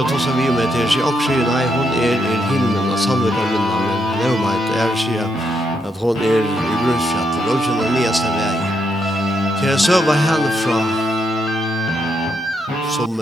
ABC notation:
X:1
M:4/4
L:1/8
Q:1/4=74
K:Em
V:1 name="Lead electric guitar"
d3 e e2 d2 | B2 B2 z4 | d3 e3 e2 | g2 e2 g g2 z |]
V:2 name="Distorted electric guitar" clef=bass
E,,2 D, E,,2 G,,3 | A,,4- A,, E,, z D, | E,,2 D, E,,2 G,,3 | A,,4- A,, E,, z D, |]